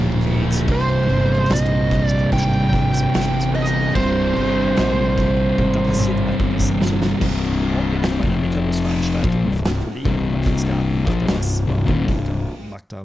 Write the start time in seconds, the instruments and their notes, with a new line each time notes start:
Already playing: fingered electric bass D1, distorted electric guitar A#2 F3 A#3
0.27 crash
0.67 fingered electric bass C1, distorted electric guitar C2 G2 C3, kick, crash
0.72 lead electric guitar C5
1.09 fingered electric bass G1, crash
1.50 fingered electric bass A#1, lead electric guitar D#5, snare, crash
1.91 kick, crash
2.05 lead electric guitar D5
2.32 fingered electric bass G#1, lead electric guitar G5, kick, crash
2.71 distorted electric guitar C2 G2 C3, kick, snare, crash
3.14 fingered electric bass G1, distorted electric guitar C2 G2 C3, snare, crash
3.55 lead electric guitar D#5, crash
3.94 fingered electric bass C1, distorted electric guitar C2 G2 C3, lead electric guitar C5, kick, crash
3.98 distorted electric guitar C3
4.36 fingered electric bass G1, crash
4.77 fingered electric bass A#1, snare, crash
5.18 kick, crash
5.58 fingered electric bass G#1, kick, high tom
5.97 distorted electric guitar C2 G2 C3, mid tom
6.38 fingered electric bass G1, distorted electric guitar C2 G2 C3, kick
6.60 kick
6.81 snare
7.02 snare
7.21 fingered electric bass C1, distorted electric guitar C2 G2 C3, kick, crash
8.03 snare, open hi-hat
8.22 fingered electric bass F1, distorted electric guitar F2 C3 F3, kick
8.84 open hi-hat
9.23 fingered electric bass A#1, distorted electric guitar A#2 F3, kick
9.44 fingered electric bass C1, distorted electric guitar C2 G2
9.64 snare, open hi-hat
10.04 fingered electric bass C1, distorted electric guitar C2 G2 C3, kick
10.46 kick, open hi-hat
11.05 fingered electric bass A#1, distorted electric guitar A#2 F3, kick
11.26 fingered electric bass C1, distorted electric guitar C2 G2, snare, open hi-hat
11.67 fingered electric bass C1, distorted electric guitar C2 G2
11.86 fingered electric bass D#1, distorted electric guitar D#2 A#2, kick
12.06 fingered electric bass C1, distorted electric guitar C2 G2, kick, open hi-hat